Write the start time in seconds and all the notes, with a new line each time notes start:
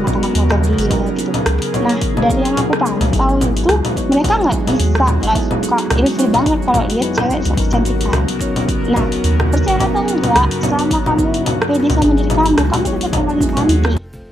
Already playing: C#3 F#3 B3 C#4 D#4 F#4 A#4 C#5
0.04 F#3 B3 C#4 D#4, kick, low conga, shaker
0.09 A#4
0.23 open hi-hat, shaker
0.35 D#2, open hi-hat, shaker
0.50 cross-stick, low conga, shaker
0.64 shaker
0.78 G#1, open hi-hat, shaker
0.88 F#3 B3 C#4 G#4, kick, open hi-hat, low conga, shaker
0.92 D#4 A#4
1.07 shaker
1.19 open hi-hat, shaker
1.34 open hi-hat, low conga, shaker
1.46 C#2, cross-stick, open hi-hat, shaker
1.62 open hi-hat, shaker
1.73 F#3 B3 C#4 D#4 C#5, open hi-hat, low conga, shaker
1.89 open hi-hat, shaker
2.01 kick, open hi-hat, shaker
2.17 low conga, shaker
2.27 F#3 B3 C#4 D#4, kick, shaker
2.32 A#4
2.45 open hi-hat, shaker
2.57 open hi-hat, low conga, shaker
2.73 cross-stick, shaker
2.86 shaker
3.01 C#2, open hi-hat, low conga, shaker
3.10 G#1 F#3 G#3 B3 D#4 E4 F#4, kick, open hi-hat, shaker
3.15 G#4
3.29 shaker
3.41 open hi-hat, low conga, shaker
3.57 open hi-hat, shaker
3.68 C#2, cross-stick, open hi-hat, shaker
3.85 open hi-hat, low conga, shaker
3.95 F#3 B3 D#4 E4 C#5, kick, open hi-hat, shaker
4.12 open hi-hat, shaker
4.24 kick, open hi-hat, low conga, shaker
4.40 shaker
4.49 F#3 B3 D#4 E4, kick, shaker
4.54 G#4
4.67 open hi-hat, low conga, shaker
4.80 D#2, open hi-hat, shaker
4.95 cross-stick, shaker
5.07 low conga, shaker
5.23 G#1, open hi-hat, shaker
5.32 F#3 B3 D#4 E4, kick, open hi-hat, shaker
5.37 G#4
5.51 low conga, shaker
5.63 open hi-hat, shaker
5.78 open hi-hat, shaker
5.90 C#2, cross-stick, open hi-hat, low conga, shaker
6.06 open hi-hat, shaker
6.16 F#3 B3 D#4 E4 C#5, open hi-hat, shaker
6.34 open hi-hat, low conga, shaker
6.46 kick, open hi-hat, shaker
6.62 shaker
6.74 kick, open hi-hat, low conga, shaker
6.90 open hi-hat, shaker
7.00 F#3 B3 D#4 E4 B4, open hi-hat, shaker
7.18 cross-stick, low conga, shaker
7.29 kick, shaker
7.45 C#2, open hi-hat, shaker
7.55 G#1 C#3 F#3 B3 C#4 D#4 A#4, kick, open hi-hat, shaker
7.60 A#4
7.73 low conga, shaker
7.85 open hi-hat, shaker
8.01 open hi-hat, shaker
8.13 C#2, cross-stick, open hi-hat, low conga, shaker
8.28 open hi-hat, shaker
8.39 F#3 B3 C#4 D#4 C#5, kick, open hi-hat, shaker
8.56 open hi-hat, low conga, shaker
8.68 kick, open hi-hat, shaker
8.84 shaker
8.94 F#3 B3 C#4, kick, low conga, shaker
8.98 D#4 A#4
9.12 open hi-hat, shaker
9.24 D#2, open hi-hat, shaker
9.40 cross-stick, low conga, shaker
9.53 shaker
9.67 G#1, open hi-hat, shaker
9.77 F#3 B3 C#4 D#4, kick, open hi-hat, low conga, shaker
9.82 A#4
9.96 shaker
10.08 open hi-hat, shaker
10.24 open hi-hat, low conga, shaker
10.35 C#2, cross-stick, open hi-hat, shaker
10.51 open hi-hat, shaker
10.62 F#3 B3 C#4 D#4 C#5, open hi-hat, low conga, shaker
10.79 open hi-hat, shaker
10.91 kick, open hi-hat, shaker
11.06 low conga, shaker
11.16 F#3 B3 C#4, kick, shaker
11.20 D#4 A#4
11.34 open hi-hat, shaker
11.46 open hi-hat, low conga, shaker
11.62 cross-stick, shaker
11.74 shaker
11.90 C#2, open hi-hat, low conga, shaker
11.99 G#1 F#3 G#3 B3 D#4 E4, kick, open hi-hat, shaker
12.04 G#4
12.18 shaker
12.30 open hi-hat, low conga, shaker
12.46 open hi-hat, shaker
12.58 C#2, cross-stick, open hi-hat, shaker
12.74 open hi-hat, low conga, shaker
12.84 F#3 B3 D#4 E4 C#5, kick, open hi-hat, shaker
13.01 open hi-hat, shaker
13.13 kick, open hi-hat, low conga, shaker
13.29 shaker
13.38 F#3 B3 D#4 E4, kick, shaker
13.43 G#4
13.57 open hi-hat, low conga, shaker
13.68 D#2, open hi-hat, shaker
13.85 cross-stick, shaker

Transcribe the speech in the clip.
anak-anak motor dia gitu. Nah, dari yang aku pantau itu mereka nggak bisa, nggak suka ilfil banget kalau lihat cewek sok kecantikan. Nah, percaya atau enggak, selama kamu pede sama diri kamu, kamu tetap yang paling cantik.